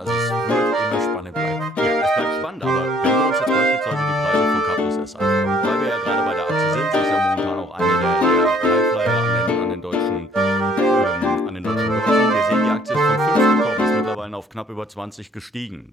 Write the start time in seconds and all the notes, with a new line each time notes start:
0.06 A#2 A#4 D5
0.30 G4 A#4
0.49 A#3 D4 F4 G#4 C5
0.72 A#4 D5
0.91 A#3 D4 F4 G#4 A#4
1.34 D#3 A#4 F5
1.59 C5 D#5
1.77 A#3 D#4 G4 A#4 F5
2.02 D#5 G5
2.18 A#3 D#4 G4 A#4
2.22 A#4 D#5
2.62 C3 G4 C5
2.85 G4 A#4
3.04 C4 D#4 G4 A#4 C5
3.30 A#4 D5
3.39 C5 D#5
3.47 C4 D#4 G4 A#4 C5
3.52 F5
3.78 C5 D#5
3.91 D3 A4
3.97 D5
4.34 A3 D4 F#4 A4
4.78 A3 D4 F#4 A4
5.20 G2 A4 C5
5.44 G4 A#4
5.63 A#3 D4 G4 A4 C5
5.86 A#4 D5
6.05 A#3 D4 G4 A4 A#4
6.28 A4 C5
6.49 D#3 A#4 D5
6.72 C5 D#5
6.93 D4 D#4 G4 A#4 D#5 G5
7.37 D4 D#4 G4 A#4
7.79 F2 A4 C5
8.01 G4 A#4
8.21 C4 D#4 F4 A4 C5
8.44 C5 D#5
8.62 C4 D#4 F4 A4 C5
8.97 C5 D#5
9.06 A#2 A#4 D5
9.47 A#3 D4 F4 A4
9.93 A#3 D4 F4 A4
10.35 G2 A#4 D5
10.59 G4 A#4
10.77 A#3 D4 F4 G4 C5
11.03 A#4 D5
11.22 A#3 D4 F4 G4 C5
11.64 A2 A4 D5
11.76 A#4 D5
11.88 A4 C5
12.06 A3 C4 D#4 A4 D5
12.30 C5 D#5
12.51 A3 C4 D#4 A4 C5
12.88 D5
12.94 D3 A4 C5
13.18 G4 A#4
13.35 A3 C4 D4 F#4 A4 C5
13.59 A#4 D5
13.78 A3 C4 D4 F#4 A4 C5
14.03 F#4 A4